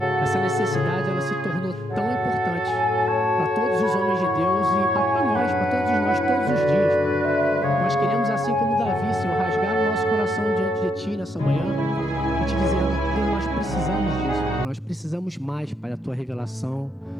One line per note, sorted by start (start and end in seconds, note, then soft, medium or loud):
0.00 0.69 C#3 soft
0.00 1.55 C#3 soft
0.00 1.09 C#4 soft
0.00 0.30 F#4 soft
0.00 0.73 F#4 soft
0.00 0.31 A4 soft
0.00 0.76 A4 soft
0.00 0.69 F#5 soft
0.31 0.74 F#4 soft
0.31 0.75 A4 soft
0.71 1.94 C#3 soft
0.71 1.59 F4 soft
0.71 1.60 G#4 soft
1.10 2.28 C#4 soft
1.50 1.94 F4 soft
1.50 1.94 G#4 soft
1.90 4.22 F#2 soft
1.90 6.43 F#3 soft
1.90 4.24 F#4 soft
1.90 3.10 A4 soft
1.90 2.69 F#5 soft
2.29 4.59 C#4 soft
2.68 3.44 A4 soft
2.68 3.08 G#5 soft
3.06 5.37 C#5 soft
3.06 4.22 C#5 soft
3.06 3.84 A5 soft
3.45 4.26 A4 soft
3.83 4.26 F#4 soft
3.83 4.20 B5 soft
4.21 5.34 F#2 soft
4.21 5.37 E4 soft
4.21 5.37 C#5 soft
4.21 4.98 C#6 medium
4.61 5.38 C#4 soft
4.96 5.38 E4 soft
4.96 5.38 G#4 soft
4.96 5.36 G#5 soft
5.35 6.50 F#2 soft
5.35 5.71 D4 soft
5.35 6.48 B4 soft
5.35 6.47 F#5 medium
5.71 6.83 D4 soft
5.71 6.09 D4 soft
6.07 6.48 E4 soft
6.07 7.22 F#4 soft
6.07 6.50 B4 soft
6.46 7.66 D3 soft
6.46 7.60 D3 medium
6.46 7.62 F#4 soft
6.46 7.65 B4 medium
6.46 7.27 D5 medium
6.85 7.66 D4 soft
7.23 7.66 F#4 soft
7.23 7.66 C5 soft
7.23 7.66 E5 medium
7.62 8.88 C#3 soft
7.62 8.53 C#3 soft
7.62 8.53 G#4 soft
7.62 8.55 C#5 soft
7.62 8.45 F5 medium
8.02 8.89 B3 soft
8.43 8.89 G#4 soft
8.43 9.69 C#5 soft
8.43 8.88 G#5 soft
8.84 11.43 F#2 soft
8.84 11.03 F#3 soft
8.84 11.02 A4 soft
8.84 11.03 A4 soft
8.84 10.15 F#5 soft
9.28 11.43 A3 soft
9.71 10.55 C#5 soft
10.14 11.43 A4 soft
10.56 12.55 C#5 soft
10.98 11.43 F#4 soft
11.39 13.67 C#2 soft
11.39 13.68 C#2 soft
11.39 13.74 C#3 soft
11.39 12.54 C#3 medium
11.39 11.58 G#3 soft
11.39 13.67 E4 soft
11.39 13.68 G#5 soft
11.58 11.79 C#4 soft
11.78 13.31 G#3 soft
11.78 11.99 E4 soft
11.99 12.19 G#4 soft
12.17 12.94 E4 soft
12.17 12.38 E4 soft
12.39 12.58 C#4 soft
12.56 12.78 G#3 soft
12.56 13.74 C#5 soft
12.78 12.97 C#4 soft
12.95 13.74 E4 soft
12.95 13.16 E4 soft
13.15 13.34 G#4 soft
13.32 14.07 G#3 soft
13.32 13.53 E4 soft
13.52 13.71 C#4 soft
13.69 14.65 C2 soft
13.69 14.65 C3 soft
13.69 13.89 C4 soft
13.69 14.65 D#4 soft
13.69 14.65 F#5 soft
13.93 14.10 D#4 soft
14.08 14.65 G#3 soft
14.08 14.28 F#4 soft
14.28 14.47 G#4 soft
14.45 14.65 F#4 soft